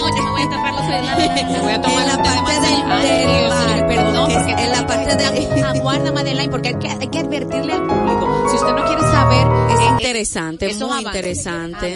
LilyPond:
<<
  \new Staff \with { instrumentName = "Grand piano" } { \time 3/4 \key cis \minor \tempo 4 = 165 b''8 cis'''8 b''8 a''8 gis''8 fis''8 | eis''4. gis''8 a''8 gis''8 | a''8 b''8 a''8 gis''8 fis''8 e''8 | cis''4. e''8 fis''8 e''8 |
fis''8 gis''8 fis''8 e''8 dis''4 | dis''4 cis''2~ | cis''2 <e' e''>8 <fis' fis''>8 | \key gis \minor <gis' gis''>8 <ais' ais''>8 <b' b''>8 <cis'' cis'''>8 <dis'' dis'''>8 <e'' e'''>8 |
<dis'' dis'''>8 <cis'' ais'' cis'''>4 <b' b''>8 <ais' ais''>8 <ais' ais''>8 | }
  \new Staff \with { instrumentName = "Grand piano" } { \time 3/4 \key cis \minor gis,4 <dis b b'>4 <dis b b'>4 | eis,4 <eis cis' b'>4 <eis cis' b'>4 | fis,4 <e cis' a'>4 <e cis' a'>4 | e,4 <e cis' gis'>4 <e cis' gis'>4 |
fis,4 <dis dis' a'>4 <gis, fis bis gis'>4 | cis,4 <e cis' gis'>4 <e cis' gis'>4 | gis,4 <e cis' gis'>4 <e cis' gis'>4 | \key gis \minor <gis,, gis,>4 <dis b gis'>2 |
<dis,, dis,>4 <dis ais g'>2 | }
>>